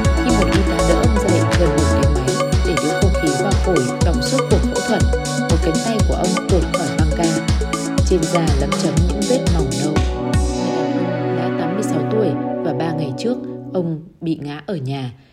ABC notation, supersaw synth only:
X:1
M:4/4
L:1/8
Q:1/4=121
K:Bm
V:1 name="Supersaw synth"
[A,,CEAc]4- [A,,CEAc] [A,,CEAc]3 | z8 | z8 | z8 |
z8 | z8 | z8 |]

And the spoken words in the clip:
khi một y tá đỡ ông dậy gần một cái máy để đưa không khí vào phổi trong suốt cuộc phẫu thuật, một cánh tay của ông tuột khỏi băng ca. Trên da lấm chấm những vết màu nâu. Người đàn ông đã 86 tuổi và 3 ngày trước ông bị ngã ở nhà.